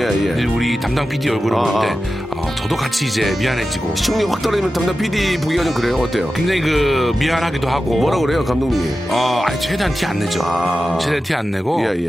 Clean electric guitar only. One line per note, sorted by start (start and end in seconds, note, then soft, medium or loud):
0.00 1.27 D#3 medium
0.00 0.85 G3 medium
0.09 2.05 D#4 medium
0.47 3.61 A#4 medium
0.87 1.65 G3 medium
1.26 2.04 F3 medium
1.66 2.44 G3 medium
2.05 2.44 F3 medium
2.44 4.40 A#2 medium
2.83 3.99 A#3 medium
3.22 5.18 D4 medium
3.61 5.57 A#4 medium
4.00 4.78 A#3 medium
4.39 5.17 F3 medium
4.79 5.57 A#3 medium
5.18 5.58 F3 medium
5.58 7.52 G#3 medium
5.96 7.12 C4 medium
6.36 8.31 D#4 medium
6.75 8.70 A#4 medium
7.13 7.90 C4 medium
7.53 8.31 G#3 medium
7.92 8.70 C4 medium
8.32 8.70 G#3 medium
8.71 9.87 F3 medium
9.09 10.26 C4 medium
9.48 11.02 F4 medium
9.88 11.02 F3 medium
10.27 11.02 C4 medium
10.66 11.02 G#4 medium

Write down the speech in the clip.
예, 예. 우리 담당 PD 얼굴을 아, 볼 때, 아. 어, 저도 같이 이제 미안해지고, 시청률 확 떨어지면 담당 PD 보기가 좀 그래요? 어때요? 굉장히 그, 미안하기도 하고. 뭐라 그래요, 감독님이? 어, 아니, 최대한 티 안 내죠. 아. 최대한 티 안 내고, 예, 예.